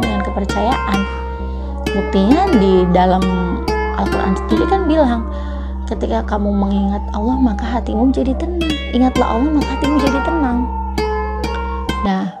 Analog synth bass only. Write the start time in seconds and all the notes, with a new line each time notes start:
0.02 C2
1.39 C2
2.76 C2
3.68 C2
4.59 C2
5.95 C2
7.32 C2
8.24 C2
9.16 C2
10.51 C2
11.88 C2